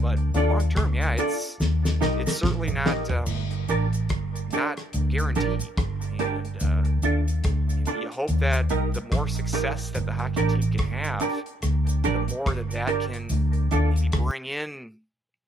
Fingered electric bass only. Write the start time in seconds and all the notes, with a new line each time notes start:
Already playing: D2
0.34 D#2
0.77 D2
1.60 D#2
2.02 C2
2.44 A#1
3.26 G1
3.69 A1
4.10 G1
4.94 D2
5.36 A#1
5.78 G1
6.61 D2
7.02 D#2
7.45 D2
8.29 D#2
8.71 C2
9.12 A#1
9.96 G1
10.37 A1
10.79 G1
11.63 D2
12.05 A#1
12.46 G1
13.30 D2
13.72 D#2
14.13 D2